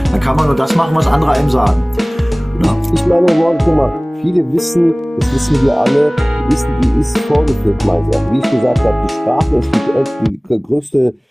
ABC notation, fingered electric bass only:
X:1
M:4/4
L:1/16
Q:"Swing 16ths" 1/4=93
K:G#m
V:1 name="Fingered electric bass" clef=bass
G,,,3 z3 A,,,6 z2 =G,,,2 | G,,,3 z3 G,,,2 z8 | G,,,3 z3 A,,,6 z2 =G,,,2 | G,,,3 z3 G,,,2 z2 C,,2 z3 =G,,, |]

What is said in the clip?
Dann kann man nur das machen, was andere einem sagen. Ja? Ich, ich meine, guck mal, viele wissen, das wissen wir alle, die ist, die ist vorgeführt, meines Erachtens. Wie ich gesagt habe, die Sprache ist die, die größte